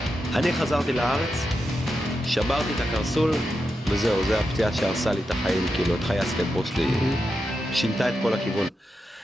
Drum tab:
CC |--------|x-------|-------x|--------|
RD |xxxx----|-xxxxxxx|xxxxxxx-|-xxxxxxx|
SD |--o-o---|--o---o-|--o---o-|--o---o-|
T1 |-----o--|--------|--------|--------|
T2 |------o-|--------|--------|--------|
FT |-------o|--------|--------|--------|
BD |o-------|o----o-o|o----o-o|o----o-o|

CC |--------|--------|
RD |xxxx----|--------|
SD |--o-----|--------|
T1 |----o---|--------|
T2 |------o-|--------|
FT |-------o|--------|
BD |o----o--|--------|